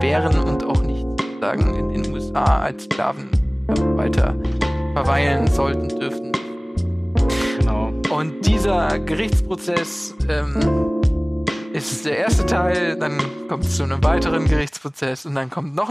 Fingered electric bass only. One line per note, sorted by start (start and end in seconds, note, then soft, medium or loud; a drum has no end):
0.00 0.29 F2 medium
0.32 0.54 A#1 loud
0.75 1.14 A#1 medium
1.61 2.43 F1 medium
3.34 3.72 C2 medium
3.77 4.15 D2 medium
4.18 4.40 C2 medium
4.44 4.60 B1 medium
4.62 5.01 D2 medium
5.05 5.43 E2 medium
5.48 5.86 D#2 medium
6.76 7.15 F2 medium
7.18 7.40 A#1 loud
7.44 muted fingered electric bass stroke soft
7.61 8.00 A#1 medium
8.48 9.29 F1 medium
10.20 10.58 C2 medium
10.63 10.84 D2 medium
10.87 muted fingered electric bass stroke soft
11.04 11.43 D2 medium
12.33 12.72 D#2 loud
13.62 14.01 F2 medium
14.03 14.26 A#1 medium
14.30 muted fingered electric bass stroke soft
14.47 14.61 A#1 medium